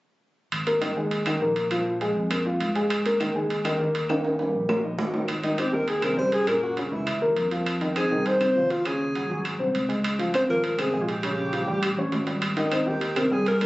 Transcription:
0.52 G#1, high timbale, claves
0.67 A#3 A#4, high timbale
0.81 D#3 D#4, high timbale, claves
0.96 D#2 G#3 G#4
1.11 high timbale
1.26 D#3 D#4, high timbale, claves
1.41 A#1 A#3 A#4
1.56 high timbale
1.71 F3 F4, high timbale, claves
2.01 G#3 G#4, high timbale
2.16 F2
2.31 A#3 A#4, high timbale, claves
2.45 F4 F5
2.60 G#2, high timbale
2.75 G#3 G#4, high timbale
2.90 high timbale, claves
3.06 A#3 A#4, high timbale
3.20 D#3 D#4, high timbale, claves
3.35 D#2 G#3 G#4
3.50 high timbale
3.65 D#3 D#4, high timbale, claves
3.79 D#2 A#3 A#4
3.95 high timbale
4.09 D#3 D#4, high timbale, claves
4.24 high timbale
4.39 G3 G4, high timbale
4.54 A#1
4.69 A#3 A#4, low timbale, claves
4.84 A#1 D#4 D#5
4.98 G#1, low timbale
5.14 D#3 D#4, low timbale
5.28 high timbale, claves
5.44 D#3 D#4, high timbale
5.58 C4 G4 C5, high timbale, claves
5.73 D#2 D#3 D#4 A#4
5.88 G#4, high timbale
6.02 C3 C4 A#4, high timbale, claves
6.17 F#2 G3 G4 C5
6.32 G#4, high timbale
6.47 A#2 A#3 A#4, high timbale, claves
6.63 F#4
6.77 C#3 C#4, high timbale
6.91 C#2 E3 E4
7.07 high timbale, claves
7.22 D#2 A#3 A#4
7.36 F2, high timbale
7.51 F3 F4, high timbale
7.66 high timbale, claves
7.81 D#3 D#4, high timbale
7.96 C4 G#4 C5, high timbale, claves
8.11 C2 D#3 D#4
8.26 C5, high timbale
8.40 C3 C4, high timbale, claves
8.56 D#2 F3 F4
8.70 F4, high timbale
8.85 C#3 C#4 G#4, high timbale, claves
9.15 F#3 F#4, high timbale
9.30 G#1 F#3 F#4
9.45 high timbale, claves
9.59 C2 C4 C5
9.74 C#2, high timbale
9.89 G#3 G#4, high timbale
10.04 high timbale, claves
10.19 F3 F4, high timbale
10.34 C4 C5, high timbale, claves
10.49 G#1 F3 F4 A#4
10.64 high timbale
10.78 C3 C4 G#4, high timbale, claves
10.93 A#1 G#3 G#4
11.02 F4
11.09 G4, high timbale
11.23 C#3 C#4, high timbale, claves
11.53 F3 F4, high timbale
11.68 A1 G3 G4
11.83 high timbale, claves
11.97 A1 C#4 C#5
12.12 G#1, high timbale, low timbale
12.27 G3 G4, high timbale
12.42 high timbale, claves
12.57 D#3 D#4, high timbale
12.72 C4 C5, high timbale, claves
12.86 D#2 D#3 D#4 G4
13.01 high timbale
13.16 C3 C4 A#4, high timbale, claves
13.31 G2 G3 G4 G#4
13.46 A#4, high timbale
13.61 A#2 A#3, high timbale, claves

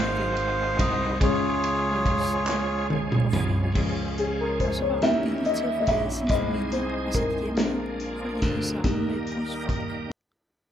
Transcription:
Already playing: G#1 G#2 D#3 G#3 C4 D#4 F#4 G#4 C5 F5
0.37 ride bell
0.79 C2 D#5, kick, ride bell
1.20 C#2 C#3 F3 G#3 C#4 F4 G#4 C#5, kick, ride bell
1.64 ride bell
2.06 kick, ride bell
2.47 snare, clap
2.90 high tom
3.12 mid tom
3.33 C2, mid tom
3.74 C#2 F3 G#3 C#4 G#4, kick, crash
4.18 G#4, closed hi-hat
4.41 A#4
4.60 C5, kick, closed hi-hat
4.82 C#5
5.02 D#2 E3 G3 C#4 D#4 E4 E5, snare, closed hi-hat
5.45 D#5, closed hi-hat
5.80 D#5
5.87 A#1 E5, kick, closed hi-hat
6.29 C2 D#3 G#3 C4 G#4 D#5, kick, closed hi-hat
6.72 C5, closed hi-hat
7.15 A#4, kick, closed hi-hat
7.56 A#1 D3 F3 G#3 A#3 C4 D4, snare, closed hi-hat
8.00 closed hi-hat
8.42 D2, kick, closed hi-hat
8.84 D#2 D#3 G3 A#3 D#4 A#4, kick, closed hi-hat
9.27 closed hi-hat
9.69 kick, closed hi-hat

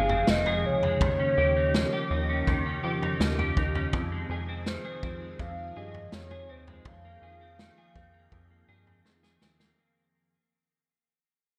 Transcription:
Already playing: G1 F2 C3 D#3 F3 G#3 D#4 G#4 F5
0.09 C4, floor tom
0.27 F1 D#3 D#5, snare
0.46 G#4, floor tom
0.64 C#2 C#5
0.83 G#3, floor tom
1.01 D#2 C#3 D#3 A#3 G4, kick, floor tom
1.19 C#4
1.38 D#2 G4
1.57 D#4
1.74 F3, snare
1.93 G4
2.11 D#2 D#4
2.29 C#4
2.47 D#2 D#3, kick, floor tom
2.66 C#4
2.84 F2 G4
3.02 D#4, floor tom
3.20 D#2 F3, snare
3.39 G4, floor tom
3.57 D#2 D#4, kick
3.75 C#4, floor tom
3.93 F2 C3 D#3 F3 G#4, kick, floor tom
4.12 G#3
4.29 F2 G#4
4.49 C4
4.66 D#3 C5, snare
4.85 G#4
5.03 F2 C4, kick
5.22 G#3
5.39 F2 F5, kick
5.76 G2 G#4 D#5
5.94 floor tom
6.12 F2 D#3 C#5, snare
6.31 G#4, floor tom
6.49 D#2 C4 C5
6.68 G#3, floor tom
6.85 F2 F3 A#3 G#4 F5 G5, kick, floor tom
7.05 A#3
7.22 F2 G#4
7.41 C4
7.59 D#3, snare
7.78 G#4
7.95 F2 C4, kick
8.14 A#3
8.32 F2, kick, floor tom
8.50 A#3
8.69 G2 G#4
8.87 C4, floor tom
9.05 F2 D#3, snare
9.23 G#4, snare
9.41 D#2 C4, snare
9.59 A#3, snare

